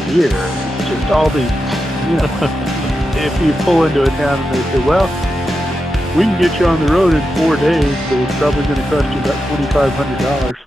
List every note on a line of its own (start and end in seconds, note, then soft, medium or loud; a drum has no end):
0.00 0.14 D2 medium
0.07 snare medium
0.19 snare medium
0.30 0.52 C2 medium
0.30 0.55 C3 medium
0.30 0.55 G3 medium
0.30 0.56 C4 medium
0.30 0.56 D4 medium
0.30 0.57 G4 loud
0.30 kick loud
0.30 crash loud
0.55 0.76 C2 medium
0.55 0.78 C3 medium
0.55 0.78 G3 medium
0.55 0.79 C4 medium
0.55 0.80 D4 medium
0.55 0.80 G4 medium
0.78 1.21 C2 medium
0.78 1.01 C3 medium
0.78 1.02 G3 medium
0.78 1.02 C4 medium
0.78 1.03 D4 medium
0.78 1.04 G4 medium
0.78 snare loud
0.78 open hi-hat medium
1.02 1.25 C3 medium
1.02 1.25 G3 medium
1.02 1.27 C4 medium
1.02 1.26 D4 loud
1.02 1.27 G4 loud
1.02 kick medium
1.14 kick medium
1.24 1.46 C2 medium
1.24 1.48 C3 medium
1.24 1.48 G3 medium
1.24 1.50 C4 medium
1.24 1.50 D4 medium
1.24 1.50 G4 medium
1.24 kick medium
1.24 open hi-hat medium
1.49 1.70 C2 medium
1.49 1.71 C3 medium
1.49 1.72 G3 medium
1.49 1.73 C4 medium
1.49 1.73 D4 medium
1.49 1.73 G4 medium
1.49 kick medium
1.72 2.15 C2 medium
1.72 1.94 C3 medium
1.72 1.95 G3 medium
1.72 1.96 C4 medium
1.72 1.96 D4 medium
1.72 1.96 G4 loud
1.72 snare loud
1.72 open hi-hat medium
1.96 2.19 C3 medium
1.96 2.19 G3 medium
1.96 2.21 C4 medium
1.96 2.20 D4 medium
1.96 2.21 G4 medium
2.18 2.40 C2 medium
2.18 2.42 C3 medium
2.18 2.42 G3 medium
2.18 2.44 C4 loud
2.18 2.43 D4 medium
2.18 2.44 G4 loud
2.18 kick loud
2.18 open hi-hat medium
2.43 2.63 C2 medium
2.43 2.64 C3 medium
2.43 2.65 G3 medium
2.43 2.67 C4 medium
2.43 2.67 D4 medium
2.43 2.67 G4 medium
2.65 3.08 C2 medium
2.65 2.88 C3 medium
2.65 2.88 G3 medium
2.65 2.90 C4 medium
2.65 2.89 D4 medium
2.65 2.90 G4 medium
2.65 snare loud
2.65 open hi-hat medium
2.89 3.11 C3 medium
2.89 3.11 G3 medium
2.89 3.13 C4 medium
2.89 3.12 D4 loud
2.89 3.13 G4 loud
2.89 kick medium
3.01 kick medium
3.12 3.34 C2 medium
3.12 3.34 C3 medium
3.12 3.35 G3 medium
3.12 3.37 C4 medium
3.12 3.36 D4 medium
3.12 3.37 G4 medium
3.12 kick medium
3.12 open hi-hat medium
3.36 3.57 C2 medium
3.36 3.58 C3 medium
3.36 3.59 G3 medium
3.36 3.60 C4 medium
3.36 3.60 D4 medium
3.36 3.60 G4 medium
3.36 kick medium
3.58 4.02 C2 medium
3.58 3.81 C3 medium
3.58 3.82 G3 medium
3.58 3.83 C4 medium
3.58 3.83 D4 medium
3.58 3.83 G4 loud
3.58 snare loud
3.58 open hi-hat medium
3.83 4.05 C3 medium
3.83 4.05 G3 medium
3.83 4.06 C4 medium
3.83 4.06 D4 medium
3.83 4.06 G4 medium
4.05 4.27 F1 medium
4.05 4.29 F3 medium
4.05 4.29 C4 loud
4.05 4.30 F4 loud
4.05 4.31 A4 loud
4.05 kick loud
4.05 open hi-hat medium
4.29 4.50 F1 medium
4.29 4.53 F3 medium
4.29 4.54 C4 medium
4.29 4.54 F4 medium
4.29 4.55 A4 medium
4.53 4.95 F1 medium
4.53 4.76 F3 medium
4.53 4.77 C4 medium
4.53 4.78 F4 medium
4.53 4.78 A4 medium
4.53 snare loud
4.53 open hi-hat medium
4.77 4.99 F3 medium
4.77 5.00 C4 loud
4.77 5.00 F4 loud
4.77 5.00 A4 loud
4.77 kick medium
4.88 kick medium
5.00 5.21 F1 medium
5.00 5.22 F3 medium
5.00 5.23 C4 medium
5.00 5.23 F4 medium
5.00 5.24 A4 loud
5.00 kick medium
5.00 open hi-hat medium
5.23 5.45 F1 medium
5.23 5.45 F3 medium
5.23 5.46 C4 medium
5.23 5.46 F4 medium
5.23 5.47 A4 medium
5.23 kick medium
5.46 5.89 F1 medium
5.46 5.71 F3 medium
5.46 5.71 C4 medium
5.46 5.72 F4 medium
5.46 5.72 A4 medium
5.46 snare loud
5.46 open hi-hat medium
5.72 5.93 F3 medium
5.72 5.95 C4 medium
5.72 5.94 F4 medium
5.72 5.95 A4 medium
5.94 6.16 F1 medium
5.94 6.16 F3 medium
5.94 6.18 C4 medium
5.94 6.17 F4 loud
5.94 6.18 A4 loud
5.94 kick loud
5.94 open hi-hat medium
6.17 6.38 F1 medium
6.17 6.40 F3 medium
6.17 6.42 C4 medium
6.17 6.41 F4 medium
6.17 6.41 A4 loud
6.40 6.82 F1 medium
6.40 6.63 F3 medium
6.40 6.65 C4 medium
6.40 6.64 F4 medium
6.40 6.65 A4 medium
6.40 snare loud
6.40 open hi-hat medium
6.65 6.87 F3 medium
6.65 6.88 C4 loud
6.65 6.87 F4 medium
6.65 6.88 A4 medium
6.65 kick medium
6.88 7.09 F1 medium
6.88 7.12 F3 medium
6.88 7.13 C4 medium
6.88 7.12 F4 medium
6.88 7.13 A4 medium
6.88 kick loud
6.88 open hi-hat medium
7.11 7.32 F1 medium
7.11 7.34 F3 medium
7.11 7.36 C4 medium
7.11 7.36 F4 medium
7.11 7.36 A4 medium
7.11 kick medium
7.34 7.83 D2 medium
7.34 7.57 F3 medium
7.34 7.58 C4 medium
7.34 7.58 F4 medium
7.34 7.58 A4 loud
7.34 snare loud
7.34 open hi-hat medium
7.58 7.81 F3 medium
7.58 7.82 C4 medium
7.58 7.81 F4 medium
7.58 7.82 A4 medium
7.72 snare soft
7.81 8.03 C2 loud
7.81 8.06 C3 medium
7.81 8.06 G3 medium
7.81 8.06 C4 medium
7.81 8.07 D4 loud
7.81 8.08 G4 loud
7.81 kick loud
7.81 crash loud
8.06 8.27 C2 medium
8.06 8.28 C3 medium
8.06 8.29 G3 medium
8.06 8.30 C4 medium
8.06 8.30 D4 medium
8.06 8.30 G4 medium
8.29 8.71 C2 medium
8.29 8.52 C3 medium
8.29 8.53 G3 medium
8.29 8.53 C4 medium
8.29 8.54 D4 medium
8.29 8.54 G4 medium
8.29 snare loud
8.29 open hi-hat medium
8.53 8.74 C3 medium
8.53 8.75 G3 medium
8.53 8.77 C4 medium
8.53 8.76 D4 loud
8.53 8.77 G4 loud
8.53 kick medium
8.65 kick medium
8.75 8.98 C2 medium
8.75 8.99 C3 medium
8.75 9.00 G3 medium
8.75 9.02 C4 medium
8.75 9.01 D4 medium
8.75 9.01 G4 medium
8.75 kick medium
8.75 open hi-hat medium
9.00 9.21 C2 medium
9.00 9.22 C3 medium
9.00 9.23 G3 medium
9.00 9.24 C4 medium
9.00 9.24 D4 loud
9.00 9.24 G4 medium
9.00 kick medium
9.23 9.66 C2 medium
9.23 9.46 C3 medium
9.23 9.46 G3 medium
9.23 9.48 C4 medium
9.23 9.47 D4 medium
9.23 9.48 G4 loud
9.23 snare loud
9.23 open hi-hat medium
9.47 9.69 C3 medium
9.47 9.70 G3 medium
9.47 9.71 C4 medium
9.47 9.71 D4 medium
9.47 9.71 G4 medium
9.62 snare soft
9.70 9.92 C2 medium
9.70 9.93 C3 loud
9.70 9.94 G3 medium
9.70 9.95 C4 medium
9.70 9.94 D4 loud
9.70 9.95 G4 loud
9.70 kick loud
9.70 open hi-hat medium
9.94 10.15 C2 medium
9.94 10.16 C3 medium
9.94 10.17 G3 medium
9.94 10.18 C4 medium
9.94 10.18 D4 medium
9.94 10.18 G4 loud
10.17 10.51 C2 medium
10.17 10.41 C3 medium
10.17 10.41 G3 medium
10.17 10.42 C4 medium
10.17 10.42 D4 medium
10.17 10.42 G4 medium
10.17 snare loud
10.17 open hi-hat medium
10.42 10.51 C3 medium
10.42 10.51 G3 medium
10.42 10.51 C4 medium
10.42 10.51 D4 loud
10.42 10.51 G4 loud
10.42 kick medium